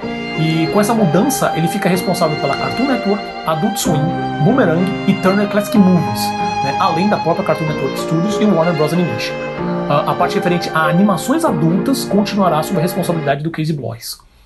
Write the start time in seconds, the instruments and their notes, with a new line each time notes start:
0.02 fretless electric bass A#1, string section D3 A#3 G#4, felt piano A#3, violin F5
0.35 felt piano F4
0.66 fretless electric bass A#1, felt piano G#4
0.98 felt piano D5, violin G5
1.93 fretless electric bass A#1, string section F3 G4, felt piano A#3, violin F5
2.25 felt piano F4
2.58 fretless electric bass A#1, felt piano A#4
2.90 felt piano D5
3.51 violin G5
3.83 fretless electric bass C2, string section D#3 C4 D#4, felt piano C4, violin G5
4.16 felt piano G4
4.48 fretless electric bass C2, felt piano C4
4.79 felt piano G4, violin F5
5.44 violin D#5
5.75 fretless electric bass G#1, string section C3 G#3 G#4, felt piano G#3, violin G#5
6.07 felt piano D#4
6.40 fretless electric bass G#1, felt piano G#3
6.71 felt piano D#4
7.35 violin C5
7.66 fretless electric bass A#1, string section D3 A#3 G#4, felt piano A#3
7.98 felt piano F4, violin D5
8.30 fretless electric bass A#1, felt piano G#4
8.63 felt piano F4, violin F5
8.94 violin C5
9.58 fretless electric bass A#1, felt piano F3, violin D5, string section G5
9.89 felt piano F4
10.20 fretless electric bass A#1, felt piano G#4
10.52 felt piano F4
10.84 felt piano C5
11.47 fretless electric bass A#1, string section D3 A#3 G#4, felt piano A#3
11.78 felt piano F4
12.10 fretless electric bass A#1, felt piano D5
12.43 felt piano F4
12.75 felt piano D5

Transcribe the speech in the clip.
E com essa mudança, ele fica responsável pela Cartoon Network, Adult Swim, Boomerang e Turner Classic Movies, né? além da própria Cartoon Network Studios e Warner Bros. Animation. Uh, a parte referente a animações adultas continuará sob a responsabilidade do Casey Bloys.